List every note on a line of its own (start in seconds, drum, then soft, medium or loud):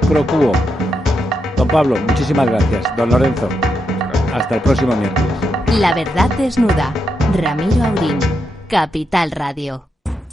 0.02 bombo low medium
0.02 high conga medium
0.02 djembe tone medium
0.02 low conga medium
0.02 djembe bass medium
0.02 shekere medium
0.15 bombo rim medium
0.15 cowbell soft
0.15 high conga soft
0.15 shekere soft
0.28 djembe slap medium
0.28 shekere soft
0.41 cowbell soft
0.41 djembe slap soft
0.41 high conga medium
0.41 djembe tone medium
0.41 shekere soft
0.54 bombo rim medium
0.54 bombo low loud
0.54 cowbell medium
0.54 low conga medium
0.54 djembe bass medium
0.54 shekere medium
0.67 djembe slap medium
0.80 bombo rim soft
0.80 cowbell soft
0.80 high conga medium
0.80 djembe tone medium
0.93 bombo rim medium
0.93 djembe slap soft
0.93 high conga soft
1.06 bombo rim soft
1.06 bombo low loud
1.06 cowbell soft
1.06 djembe slap medium
1.06 djembe bass medium
1.06 shekere medium
1.18 bombo rim soft
1.18 cowbell soft
1.18 high conga medium
1.18 djembe tone medium
1.32 bombo rim loud
1.32 djembe slap soft
1.32 high conga soft
1.32 shekere soft
1.44 cowbell medium
1.44 djembe bass soft
1.57 bombo rim soft
1.57 bombo low loud
1.57 high conga medium
1.57 low conga medium
1.57 djembe bass medium
1.57 shekere medium
1.69 bombo rim medium
1.69 cowbell medium
1.69 high conga soft
1.69 djembe bass medium
1.83 djembe slap medium
1.83 high conga soft
1.95 cowbell medium
1.95 djembe slap medium
1.95 high conga medium
1.95 shekere soft
2.08 bombo rim loud
2.08 bombo low medium
2.08 cowbell medium
2.08 low conga medium
2.08 djembe bass medium
2.08 shekere medium
2.22 djembe slap medium
2.34 cowbell medium
2.34 high conga medium
2.34 djembe tone medium
2.48 bombo rim medium
2.59 bombo low loud
2.59 cowbell medium
2.59 djembe slap medium
2.59 low conga medium
2.59 djembe bass medium
2.59 shekere medium
2.72 cowbell medium
2.72 djembe tone medium
2.72 high conga medium
2.72 shekere soft
2.85 bombo rim loud
2.85 shekere soft
2.98 bombo rim soft
2.98 cowbell medium
2.98 djembe slap medium
2.98 high conga soft
3.10 bombo low loud
3.10 djembe tone medium
3.10 high conga medium
3.10 djembe bass medium
3.10 low conga medium
3.10 shekere medium
3.24 bombo rim medium
3.24 cowbell medium
3.24 high conga soft
3.24 shekere soft
3.37 djembe slap medium
3.37 shekere soft
3.49 cowbell medium
3.49 djembe slap soft
3.49 djembe tone medium
3.49 high conga medium
3.49 shekere soft
3.62 bombo rim loud
3.62 bombo low medium
3.62 cowbell medium
3.62 djembe bass medium
3.62 low conga medium
3.62 shekere medium
3.75 djembe slap medium
3.88 cowbell medium
3.88 djembe tone medium
3.88 high conga medium
4.01 bombo rim medium
4.14 bombo low loud
4.14 cowbell soft
4.14 djembe slap medium
4.14 djembe bass medium
4.14 low conga medium
4.14 shekere medium
4.27 cowbell medium
4.27 djembe tone medium
4.27 high conga medium
4.27 shekere soft
4.40 bombo rim medium
4.40 shekere soft
4.53 bombo rim soft
4.53 cowbell medium
4.53 djembe slap medium
4.53 high conga soft
4.65 bombo low medium
4.65 djembe tone medium
4.65 high conga medium
4.65 djembe bass medium
4.65 low conga medium
4.65 shekere medium
4.78 bombo rim medium
4.78 cowbell medium
4.78 high conga soft
4.78 shekere soft
4.91 djembe slap medium
4.91 shekere soft
5.04 cowbell soft
5.04 djembe slap soft
5.04 djembe tone medium
5.04 high conga medium
5.04 shekere soft
5.16 bombo rim medium
5.16 bombo low medium
5.16 cowbell medium
5.16 djembe bass medium
5.16 low conga medium
5.16 shekere medium
5.29 djembe slap medium
5.42 cowbell soft
5.42 djembe tone medium
5.42 high conga medium
5.54 bombo rim medium
5.67 bombo low medium
5.67 cowbell soft
5.67 djembe slap medium
5.67 low conga medium
5.67 djembe bass medium
5.67 shekere medium
5.80 cowbell medium
5.80 djembe tone medium
5.80 shekere soft
5.92 bombo rim medium
5.92 shekere soft
6.05 bombo rim soft
6.05 cowbell medium
6.05 djembe slap medium
6.18 bombo low medium
6.18 djembe tone medium
6.18 high conga medium
6.18 djembe bass medium
6.18 shekere medium
6.31 bombo rim medium
6.31 cowbell medium
6.31 shekere soft
6.44 shekere soft
6.57 cowbell soft
6.57 djembe slap soft
6.57 high conga medium
6.57 djembe tone medium
6.57 shekere soft
6.69 bombo rim medium
6.69 bombo low medium
6.69 cowbell medium
6.69 djembe slap soft
6.69 low conga medium
6.69 djembe bass medium
6.69 shekere medium
6.82 bombo rim soft
6.82 djembe slap medium
6.82 high conga soft
6.82 shekere soft
6.95 cowbell soft
6.95 djembe tone medium
6.95 shekere soft
7.08 bombo rim medium
7.20 bombo low loud
7.20 cowbell soft
7.20 djembe slap medium
7.20 low conga medium
7.20 shekere medium
7.33 bombo rim soft
7.33 djembe slap soft
7.33 high conga medium
7.33 djembe tone medium
7.46 bombo rim medium
7.46 djembe slap soft
7.46 shekere soft
7.59 bombo rim soft
7.59 cowbell medium
7.59 djembe slap medium
7.59 high conga soft
7.70 bombo rim soft
7.70 bombo low loud
7.70 djembe slap soft
7.70 high conga medium
7.70 djembe tone medium
7.70 low conga medium
7.70 djembe bass medium
7.70 shekere medium
7.84 bombo rim medium
7.84 cowbell medium
7.84 low conga soft
7.96 djembe slap medium
7.96 high conga medium
7.96 shekere soft
8.09 cowbell medium
8.09 high conga medium
8.09 djembe tone medium
8.21 bombo low medium
8.21 cowbell medium
8.21 djembe bass medium
8.21 low conga medium
8.21 shekere medium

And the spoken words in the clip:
pro quo. Don Pablo, muchísimas gracias. Don Lorenzo, gracias. hasta el próximo miércoles. La verdad desnuda. Ramiro Aurín, Capital Radio.